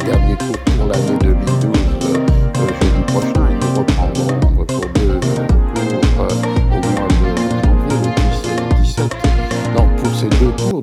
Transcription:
Already playing: C3
0.00 D#4 F4, cross-stick, closed hi-hat
0.13 C2 D#4, kick, closed hi-hat
0.40 C3 C5, open hi-hat
0.54 C2, cross-stick, closed hi-hat
0.67 C2 A#3, kick, snare, closed hi-hat
0.81 C4
0.93 C3 D#3 A#3 C4 D4 A#4, cross-stick, open hi-hat
1.08 C3 D#4, closed hi-hat
1.20 C2 D#3 A#3 C4 G4 D5, kick, closed hi-hat
1.47 C3 C5, open hi-hat
1.61 closed hi-hat
1.74 C2 A#3, kick, snare, closed hi-hat
1.88 C4
2.01 C3 D#3 A#3 C4 A#4 D5, open hi-hat
2.14 D#4, cross-stick, closed hi-hat
2.28 C2 D#4, kick, closed hi-hat
2.54 C3 D#3 A#3 C4 C5 D5, open hi-hat
2.69 C2, cross-stick, closed hi-hat
2.81 C2 A#3, kick, snare, closed hi-hat
2.95 C4
3.08 C3, cross-stick, open hi-hat
3.22 C3 D#4, closed hi-hat
3.34 C2 D#3 A#3 C4 G4 D5, kick, closed hi-hat
3.62 C3 C5, open hi-hat
3.75 closed hi-hat
3.88 C2 A#3, kick, snare, closed hi-hat
4.02 C4
4.15 C3 D#3 A#3 C4 D4 G4, open hi-hat
4.29 D#4, cross-stick, closed hi-hat
4.42 C2 D#4, kick, closed hi-hat
4.69 C3 C5, open hi-hat
4.83 C2, cross-stick, closed hi-hat
4.95 C2 A#3, kick, snare, closed hi-hat
5.09 C4
5.22 C3 D#3 A#3 C4 D4 A#4, cross-stick, open hi-hat
5.36 C3 D#4, closed hi-hat
5.48 A#1 F3 A#3 G#4, kick, closed hi-hat
5.76 A#2 A#4 C5, open hi-hat
5.90 closed hi-hat
6.03 A#1 G#3, kick, snare, closed hi-hat
6.16 A#3
6.29 A#2 F3 A#3 C4 D4 A#4, open hi-hat
6.43 D4 A#4, cross-stick, closed hi-hat
6.56 A#1 D4, kick, closed hi-hat
6.70 G4
6.82 A#2 F3 A#3 C4 D4 G4 A#4 C5, open hi-hat
6.97 A#1, cross-stick, closed hi-hat
7.10 A#1 G#3, kick, snare, closed hi-hat
7.24 A#3 F4
7.37 A#2 F4, cross-stick, open hi-hat
7.50 A#2 D4, closed hi-hat
7.63 A#1 F3 A#3 C4 D4 G#4, kick, closed hi-hat
7.90 A#2 A#4, open hi-hat
8.04 F4, closed hi-hat
8.17 A#1 G#3, kick, snare, closed hi-hat
8.31 A#3
8.43 A#2 F3 A#3 C4 D4 F4 G#4, open hi-hat
8.58 D4, cross-stick, closed hi-hat
8.71 A#1 D4, kick, closed hi-hat
8.97 A#2 A#4, open hi-hat
9.11 A#1 F4, cross-stick, closed hi-hat
9.24 A#1 G#3, kick, snare, closed hi-hat
9.38 A#3
9.51 A#2 F3 A#3 C4 D4 A#4, cross-stick, open hi-hat
9.65 A#2 D4, closed hi-hat
9.77 A#1 F3 A#3 C4 D4 G#4, kick, closed hi-hat
10.05 A#2 A#4, open hi-hat
10.18 closed hi-hat
10.31 A#1 G#3, kick, snare, closed hi-hat
10.45 A#3
10.58 A#2 F3 A#3 C4 D4 A#4, open hi-hat

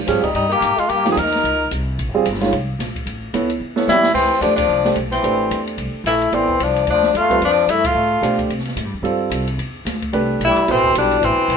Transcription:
0.05 G#2 F3 G3 C4 C#4 F4 G#4, hi-hat pedal, ride
0.23 G3 D#4, muted upright bass stroke, kick, ride
0.33 G2 G3 D#4, ride
0.49 A#3 G4, ride
0.61 G#2, hi-hat pedal, ride
0.77 G#3 F4, muted upright bass stroke, ride
0.89 G2 A#3 G4, ride
1.05 F3 A#3 D#4 G4, snare, ride
1.10 C4 G#4
1.16 D#2 D#4 A#4, hi-hat pedal, ride
1.26 snare
1.32 snare, ride
1.44 C#2, ride
1.71 C2, hi-hat pedal, ride
1.99 A#1, ride
2.08 G1
2.14 F1 G3 C4 F4 G#4
2.25 G1, hi-hat pedal, ride
2.34 snare
2.40 D#3 G#3 C#4 F4, snare, ride
2.52 C2, ride
2.79 A#1, snare, hi-hat pedal, ride
2.96 kick, ride
3.06 A1, ride
3.33 C#2 B3 E4 A4 C#5, hi-hat pedal, ride
3.50 ride
3.60 E2
3.76 B3 E4 A4 C#5, snare
3.87 F2 G3 E4, snare, hi-hat pedal
4.03 snare
4.14 D2 E3 C4, kick, crash
4.39 E2 F3 A3 D4 G4, hi-hat pedal, ride
4.43 C5
4.56 F3 D4, kick, ride
4.69 C2
4.85 A3 D4 G4 C5, snare
4.96 B1, hi-hat pedal, ride
5.11 E3 C4, snare, ride
5.23 A1 A3 D4 G4 C5, ride
5.51 E2, hi-hat pedal, ride
5.67 ride
5.78 C2, ride
5.93 muted upright bass stroke
6.04 A#1 A3 E4, hi-hat pedal, ride
6.21 ride
6.32 A1 E3 B3 C4 E4 A4 D5, ride
6.49 kick
6.59 C2 F3 D4, hi-hat pedal, ride
6.76 ride
6.87 D2 F3 D4, ride
7.03 snare
7.14 E2 A3 F4, hi-hat pedal, ride
7.30 G3 C4 F4 B4, kick, ride
7.41 F2 F3 D4, ride
7.67 G2 A3 E4, hi-hat pedal, ride
7.85 A3 F4, kick, ride
7.94 A2
8.22 B2 A3 D4 G4 C5, hi-hat pedal, ride
8.39 kick, ride
8.49 C3, ride
8.59 snare
8.65 snare, ride
8.76 A2, hi-hat pedal, ride
8.85 G2
8.94 E2
9.02 G2 G3 C4 F4 A4, ride
9.30 C2, hi-hat pedal, ride
9.47 ride
9.58 E2, ride
9.85 D2, snare, hi-hat pedal, ride
10.02 kick, ride
10.13 C2 A3 D4 G4 B4, ride
10.40 B1, hi-hat pedal, ride
10.44 G3 E4
10.57 ride
10.68 A1 B2 E3 C4 E4 A4 C5, ride
10.84 kick
10.95 B1 G3 D4, hi-hat pedal, ride
11.12 ride
11.22 A1 E3 C4, ride
11.37 muted upright bass stroke
11.48 B1, hi-hat pedal, ride

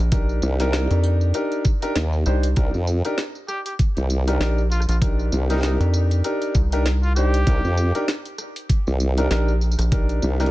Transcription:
0.00 A#1
0.12 D4 D#4 G4 A#4, kick, closed hi-hat, tambourine
0.29 tambourine
0.42 C2, tambourine
0.60 D4 D#4 G4 A#4, snare, closed hi-hat, tambourine
0.73 snare, closed hi-hat, tambourine
0.91 F2, closed hi-hat, tambourine
1.03 tambourine
1.21 tambourine
1.34 D4 D#4 G4 A#4, closed hi-hat, tambourine
1.52 closed hi-hat, tambourine
1.65 kick, tambourine
1.82 D4 D#4 G4 A#4, closed hi-hat, tambourine
1.96 D#2, snare, closed hi-hat, tambourine
2.13 tambourine
2.26 C2 D4 D#4 G4 C5, tambourine
2.43 closed hi-hat, tambourine
2.56 C2 D4 D#4 G4 A#4, kick, closed hi-hat, tambourine
2.74 F2, tambourine
2.87 tambourine
3.05 D4 D#4 G4 A#4, closed hi-hat, tambourine
3.18 snare, closed hi-hat, tambourine
3.35 tambourine
3.48 G4, cross-stick, tambourine
3.66 G4, closed hi-hat, tambourine
3.79 kick, closed hi-hat, tambourine
3.97 C2, closed hi-hat, tambourine
4.10 tambourine
4.28 D4 D#4 G4 A#4, closed hi-hat, tambourine
4.40 A#1 D4 D#4 G4 A#4, snare, tambourine
4.58 tambourine
4.71 F4, tambourine
4.80 cross-stick, tambourine
4.88 A#1 F4, closed hi-hat, tambourine
4.92 tambourine
5.02 D4 D#4 G4 A#4, kick, closed hi-hat, tambourine
5.19 tambourine
5.32 C2, tambourine
5.49 D4 D#4 G4 A#4, snare, closed hi-hat, tambourine
5.52 snare
5.56 snare
5.59 snare
5.61 D#4, snare
5.63 snare, closed hi-hat, tambourine
5.80 F2, closed hi-hat, tambourine
5.94 tambourine
6.11 closed hi-hat, tambourine
6.24 D4 D#4 G4 A#4, closed hi-hat, tambourine
6.42 closed hi-hat, tambourine
6.55 C2, kick, tambourine
6.72 D4 D#4 G4 A#4, closed hi-hat, tambourine
6.86 snare, closed hi-hat, tambourine
7.03 F4, tambourine
7.16 D4 D#4 G4 C5, tambourine
7.34 closed hi-hat, tambourine
7.47 C2 D4 D#4 G4 A#4, kick, closed hi-hat, tambourine
7.64 F2, tambourine
7.77 tambourine
7.95 D4 D#4 G4 A#4, closed hi-hat, tambourine
8.08 snare, closed hi-hat, tambourine
8.25 closed hi-hat, tambourine
8.38 cross-stick, tambourine
8.56 closed hi-hat, tambourine
8.69 kick, closed hi-hat, tambourine
8.87 C2, tambourine
9.00 tambourine
9.18 D4 D#4 G4 A#4, closed hi-hat, tambourine
9.31 A#1 D4 D#4 G4 A#4, snare, closed hi-hat, tambourine
9.48 tambourine
9.61 tambourine
9.71 tambourine
9.79 A#1, cross-stick, closed hi-hat, tambourine
9.81 tambourine
9.92 D4 D#4 G4 A#4, kick, closed hi-hat, tambourine
10.09 closed hi-hat, tambourine
10.22 C2, tambourine
10.40 D4 D#4 G4 A#4, snare, closed hi-hat, tambourine
10.46 closed hi-hat

